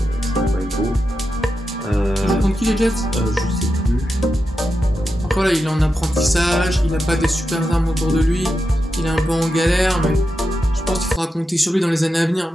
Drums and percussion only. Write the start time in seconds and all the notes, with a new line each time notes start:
0.12 shaker
0.23 closed hi-hat, shaker
0.35 closed hi-hat, shaker
0.47 kick, shaker
0.60 shaker
0.71 closed hi-hat, shaker
0.84 shaker
0.95 kick, shaker
1.09 shaker
1.19 closed hi-hat, shaker
1.32 shaker
1.43 kick, cross-stick, shaker
1.57 shaker
1.68 closed hi-hat, shaker
1.81 shaker
1.92 kick, shaker
2.05 shaker
2.16 closed hi-hat, shaker
2.29 closed hi-hat, shaker
2.40 kick, shaker
2.53 shaker
2.64 closed hi-hat, shaker
2.78 shaker
2.89 shaker
3.02 shaker
3.13 closed hi-hat, shaker
3.26 shaker
3.37 cross-stick, shaker
3.50 shaker
3.61 closed hi-hat, shaker
3.74 shaker
3.86 kick, shaker
3.99 shaker
4.10 closed hi-hat, shaker
4.23 closed hi-hat, shaker
4.34 kick, shaker
4.46 shaker
4.58 closed hi-hat, shaker
4.71 shaker
4.82 kick, shaker
4.95 shaker
5.06 closed hi-hat, shaker
5.20 shaker
5.31 kick, cross-stick, shaker
5.44 shaker
5.55 closed hi-hat, shaker
5.68 shaker
5.79 kick, shaker
5.93 shaker
6.03 closed hi-hat, shaker
6.15 closed hi-hat, shaker
6.28 kick, shaker
6.41 shaker
6.52 closed hi-hat, shaker
6.65 shaker
6.76 kick, shaker
6.89 shaker
7.00 closed hi-hat, shaker
7.13 shaker
7.24 kick, cross-stick, shaker
7.38 shaker
7.48 closed hi-hat, shaker
7.62 shaker
7.73 kick, shaker
7.86 shaker
7.97 closed hi-hat, shaker
8.10 closed hi-hat, shaker
8.21 kick, shaker
8.34 shaker
8.45 closed hi-hat, shaker
8.58 shaker
8.69 kick, shaker
8.82 shaker
8.93 closed hi-hat, shaker
9.07 shaker
9.18 kick, cross-stick, shaker
9.31 shaker
9.42 closed hi-hat, shaker
9.55 shaker
9.66 kick, shaker
9.79 shaker
9.90 closed hi-hat, shaker
10.03 closed hi-hat, shaker
10.15 kick, shaker
10.27 shaker
10.39 closed hi-hat, shaker
10.51 shaker
10.63 kick, shaker
10.76 shaker
10.87 closed hi-hat, shaker
11.00 shaker
11.11 kick, cross-stick, shaker